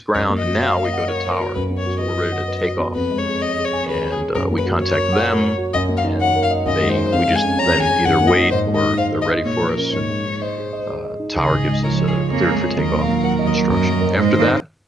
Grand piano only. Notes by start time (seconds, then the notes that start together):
0.15 F#2
0.30 A#3
0.46 F#4
0.61 C#5
0.77 A#4
0.93 F#5
1.09 A#4
1.25 C#5
1.40 F#4
1.56 F#2
1.70 B3
1.86 F#4
2.01 B4
2.16 F#4
2.32 F#5
2.48 B4
2.64 F#4
2.79 B3
2.95 F2
3.11 G#3
3.26 G#4
3.42 C#5
3.58 G#4
3.73 G#5
3.89 G#4
4.04 C#5
4.20 G#4
4.35 F#2
4.51 A#3
4.66 F#4
4.82 C#5
4.97 A#4
5.12 F#5
5.27 A#4
5.43 C#5
5.58 F#4
5.74 F#2
5.89 A#3
6.04 D#4
6.21 C#5
6.35 A#4
6.51 D#5
6.66 F#2
6.81 G#3
6.97 D#4 C5
7.12 F2
7.28 G#3
7.43 C#4
7.58 C#5
7.74 G#4
7.90 C#5
8.05 F#2
8.21 A#3
8.37 D#4 C#5
8.52 G#2
8.67 G#3
8.83 D#4
8.98 C5
9.14 G#4
9.29 D#5
9.45 A#2
9.62 F3
9.77 C#4 A#4
9.93 G#2
10.09 G#3
10.26 D#4
10.42 D#5
10.57 G#4
10.73 D#5
10.89 G#4
11.05 D#5
11.20 D#4
11.35 C#2
11.51 G#2
11.67 G#3
11.82 F4
11.98 C#5
12.14 F4
12.31 F2
12.46 G#3
12.62 F4 C#5
12.77 D#2
12.93 A#2
13.08 A#3
13.24 A#4
13.39 D#5
13.55 A#4
13.69 F#2
13.85 A#3
14.01 A#4 D#5
14.16 G#2
14.32 D#3
14.46 C4